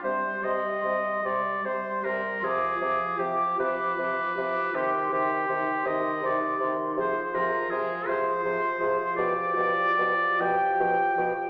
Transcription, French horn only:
X:1
M:6/8
L:1/8
Q:3/8=53
K:Cm
V:1 name="French horn" clef=bass
G, G, G, G, G, G, | F, F, F, F, F, F, | E, E, E, E, E, E, | F, F, F, F, F, F, |
F, F, F, F, F, F, |]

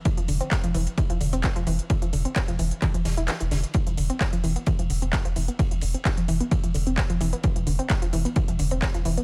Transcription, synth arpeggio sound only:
X:1
M:4/4
L:1/16
Q:1/4=130
K:C
V:1 name="Synth arpeggio sound" clef=bass
E, F, D, C z F, E, z E, F, D, C z F, E, z | E, F, D, C z F, E, z E, F, E, E E, E, D, z | E, F, D, C z F, E, B, E, F, D, C z F, E, B, | E, F, D, C z F, E, B, E, F, D, C z F, E, B, |
E, F, D, C z F, E, B, E, F, D, C z F, E, B, |]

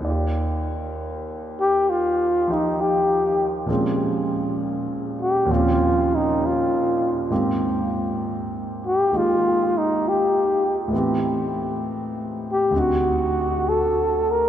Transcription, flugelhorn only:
X:1
M:4/4
L:1/16
Q:"Swing" 1/4=66
K:Eb
V:1 name="Flugelhorn"
z6 G2 F2 E2 G3 z | z6 G2 F2 E2 F3 z | z6 G2 F2 E2 G3 z | z6 G2 ^F4 =A2 B2 |]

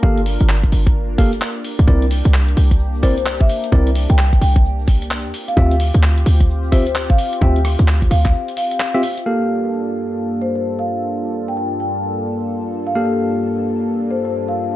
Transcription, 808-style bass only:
X:1
M:4/4
L:1/16
Q:"Swing 16ths" 1/4=130
K:Gm
V:1 name="808-style bass" clef=bass
G,,,3 G,,,3 G,,,6 z3 C,, | C,,3 C,,3 C,,6- C,, =E,, z2 | C,,3 C,,3 C,,6- C,, =E,, z2 | D,,3 D,,3 D,,6- D,, F,, z2 |
D,,3 D,,3 D,,2 z8 | z16 | z16 | z16 |]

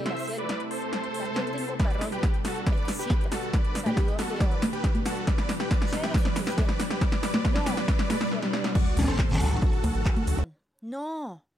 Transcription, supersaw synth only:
X:1
M:4/4
L:1/16
Q:1/4=138
K:G
V:1 name="Supersaw synth"
[ce]2 z [Bd]2 z [Ac]8- [Ac] z | [Bd]2 z [GB]2 z [FA]2 [Bd]2 z [GB]2 z [FA]2 | [Bd]2 z [GB]2 z [FA]2 [Bd]2 z [GB]2 z [FA]2 | [Bd]2 z [GB] [Bd]2 z [GB] [Bd]2 z [GB] [Bd]2 z [GB] |
[Bd]2 [Bd]2 [Bd]2 [Bd]2 [Bd]2 [Bd]2 z4 | [Fd]2 z [Ac]2 z [FA]8- [FA] z |]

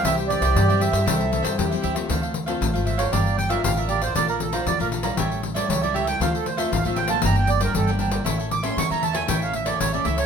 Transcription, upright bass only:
X:1
M:4/4
L:1/16
Q:1/4=117
K:Cmix
V:1 name="Upright bass" clef=bass
C,,3 C,, G,,3 G,, C,,3 G,, E,,2 D,,2 | [K:Dm] D,,4 A,,, ^G,,,3 =G,,,4 A,,,4 | B,,,4 F,, B,,,3 A,,,4 ^C,,4 | D,,4 A,,, A,,,3 G,,,4 G,,,4 |
A,,,4 E,, E,,3 A,,,4 A,,,2 ^C,,2 |]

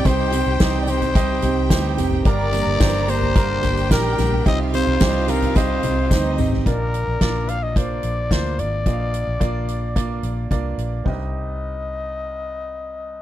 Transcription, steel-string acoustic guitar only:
X:1
M:4/4
L:1/8
Q:1/4=109
K:Cm
V:1 name="Steel-string acoustic guitar"
[C,G,CEG] [CEG] [G,CEG] [CEG] [C,G,CEG] [CEG] [G,CEG] [CEG] | [G,,D,G,B,DG] [G,B,DG] [G,B,DG] [G,B,DG] [G,,D,G,B,DG] [G,B,DG] [G,B,DG] [G,B,DG] | [C,G,CEG] [CEG] [G,CEG] [CEG] [C,G,CEG] [CEG] [G,CEG] [CEG] | z8 |
z8 | z8 |]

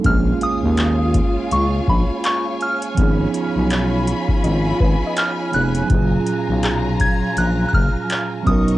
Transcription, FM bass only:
X:1
M:4/4
L:1/16
Q:"Swing 16ths" 1/4=82
K:Bbphr
V:1 name="FM bass" clef=bass
B,,,2 z E,,4 z D,,2 B,,, z4 z | A,,,2 z C,,4 z A,,,2 A,,, z3 F,,,2 | G,,,2 z C,,4 z B,,,2 G,,, z3 =B,,,2 |]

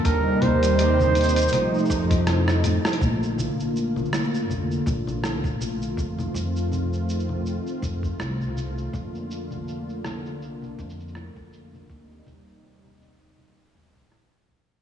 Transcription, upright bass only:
X:1
M:4/4
L:1/16
Q:"Swing 16ths" 1/4=81
K:Bb
V:1 name="Upright bass" clef=bass
E,, z E,,6 z2 F,,4- F,, z | B,,,8 F,,, z B,,,3 B,,,3 | F,, z F,,6- F,, z F,, z C,,4 | F,,8 C,, z F,,3 F,,3 |
E,, z E,,6- E,, z E,, z B,,,4 |]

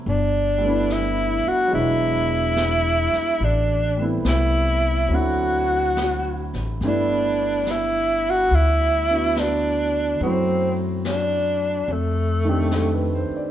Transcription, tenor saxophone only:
X:1
M:4/4
L:1/8
Q:"Swing" 1/4=71
K:G
V:1 name="Tenor saxophone"
D2 E F E4 | D z E2 F3 z | D2 E F E2 D2 | C z D2 A,3 z |]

